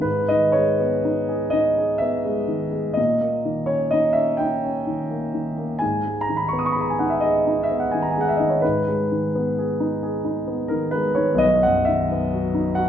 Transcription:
0.01 G#2 B4
0.28 D#3 D#5
0.52 G#3 C#5
0.80 B3
1.05 D#4
1.29 G#4
1.50 D#4 D#5
1.78 G#4
1.98 B3 E5
2.25 G#3
2.48 D#3
2.72 G#3
2.94 A#2 D#5
3.21 A#3
3.45 D#3
3.66 C#4 C#5
3.91 D#4 D#5
4.13 C#4 E5
4.37 D#4 G5
4.64 C#4
4.87 D#3
5.11 A#3
5.34 D#3
5.58 A#3
5.79 G#2 G#5
6.06 G#3
6.21 A#5
6.29 D#3
6.37 B5
6.49 C#6
6.53 B3
6.59 D#6
6.66 C#6
6.72 B5
6.76 G#4
6.81 A#5
6.90 G#5
6.99 D#4 F#5
7.10 E5
7.21 G#4 D#5
7.47 D#4
7.63 E5
7.71 B3
7.80 F#5
7.91 D#3 G#5
8.02 A#5
8.11 G#5
8.17 G#3 F#5
8.29 E5
8.37 D#3 D#5
8.49 C#5
8.62 G#2 B4
8.88 G#3
9.12 D#3
9.35 B3
9.59 G#4
9.80 D#4
10.03 G#4
10.25 D#4
10.47 B3
10.68 D#3 A#4
10.91 G#3 B4
11.15 D#3 C#5
11.34 B1 D#5
11.63 F#2 F#5
11.85 D#3 E5
12.12 B3
12.33 F#4
12.54 D#4
12.75 F#4 F#5

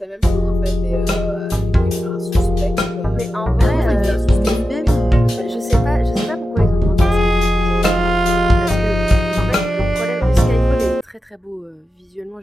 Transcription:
0.22 F1 F3 F4 G4 G#4, kick, closed hi-hat
0.27 D#5
0.66 closed hi-hat
0.90 F3 F4 G4 G#4 D#5
1.07 cross-stick, closed hi-hat
1.50 G#1, cross-stick, closed hi-hat
1.74 F2 F3 F4 G4 G#4, kick
1.78 A#4
1.91 closed hi-hat
2.32 F1 F3 F4 G4, kick, closed hi-hat
2.37 G#4 F5
2.57 closed hi-hat
2.77 G#1, cross-stick, closed hi-hat
3.04 G#1
3.19 closed hi-hat
3.46 B1
3.59 A#1 A#3 F4 G#4 C5, kick, closed hi-hat
3.64 D#5
4.04 closed hi-hat
4.27 A#3 F4 G#4 C5, kick, cross-stick
4.31 D5
4.45 cross-stick, closed hi-hat
4.86 A#1 A#3 F4 G#4 C5, kick, closed hi-hat
4.90 F5
5.12 A#2, kick
5.29 closed hi-hat
5.70 A#3 F4 G#4, kick, closed hi-hat
5.74 A#1 C5 F5
6.15 snare
6.56 F1 F3 F4 G4 G#4, mid tom
6.60 D#5
6.82 floor tom
6.98 F1 F3 F4 G#4 D#5 G5, kick, closed hi-hat
7.42 closed hi-hat
7.66 F3 F4 G4 G#4
7.70 C5
7.83 G#3 D#4 F4 G4, cross-stick, closed hi-hat
8.25 F3 F4 G4 G#4, closed hi-hat
8.29 D#5
8.50 kick
8.67 G1 D#4, closed hi-hat
9.08 kick, closed hi-hat
9.33 closed hi-hat
9.38 G#1
9.53 D4, cross-stick, closed hi-hat
9.79 G1
9.96 closed hi-hat
10.21 B1 C4
10.36 A#1 A#3 F4 G#4 C5, kick, closed hi-hat
10.40 D#5
10.80 C2, closed hi-hat

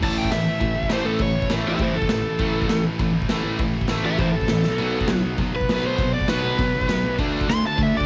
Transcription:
0.01 A1 A2 E3 A3 A5, kick, crash
0.18 G5
0.25 kick
0.31 A1 A2 E3 A3 E5, snare, crash
0.45 A1
0.61 A1 A2 E3 A3, kick, crash
0.76 A1
0.83 kick
0.89 A1 A2 E3 A3 C5, snare, crash
1.05 A1 A4
1.19 A1 A2 E3 A3 C#5, kick, crash
1.42 kick
1.49 A1 A2 E3 A3, snare, crash
1.66 A1 G4 E5
1.78 A1 A2 E3 A3 E4 C5, kick, crash
1.95 A1 A4
2.02 kick
2.09 A1 A2 E3 A3, snare, crash
2.23 A1
2.38 A1 A2 E3 A3, kick, crash
2.62 kick
2.68 A1 A2 E3 A3, snare, crash
2.84 A1
2.98 A1 A2 E3 A3, kick, crash
3.13 A1
3.22 kick
3.29 A1 A2 E3 A3, snare, crash
3.44 A1
3.59 A1 A2 E3 A3, kick, crash
3.81 kick
3.88 A1 A2 E3 A3, snare, crash
4.04 A1 G4 E5
4.18 A1 A2 E3 A3 E4 C5, kick, crash
4.32 A1 A4
4.41 kick
4.48 A1 A2 E3 A3, snare, crash
4.63 B1, snare
4.78 B1 B2 F#3 B3, crash
5.01 kick
5.08 B1 B2 F#3 B3, snare, crash
5.24 B1
5.38 B1 B2 F#3 B3, kick, crash
5.54 B1 B4
5.61 kick
5.67 B1 B2 F#3 B3, snare, crash
5.83 B1 C5
5.96 B1 B2 F#3 B3, kick, crash
6.00 B2
6.14 D5
6.21 kick
6.27 B1 B2 F#3 B3 B4, snare, crash
6.43 B1
6.58 B1 B2 F#3 B3, kick, crash
6.75 B1
6.81 kick
6.88 B1 B2 F#3 B3, snare, crash
7.04 B1
7.18 D2 D3 A3 D4, kick, crash
7.41 kick
7.49 D2 D3 A3 D4 C6, snare, crash
7.64 D2 A5
7.78 D2 D3 A3 D4, kick, crash
7.83 E5
7.94 D2 D5
8.01 kick

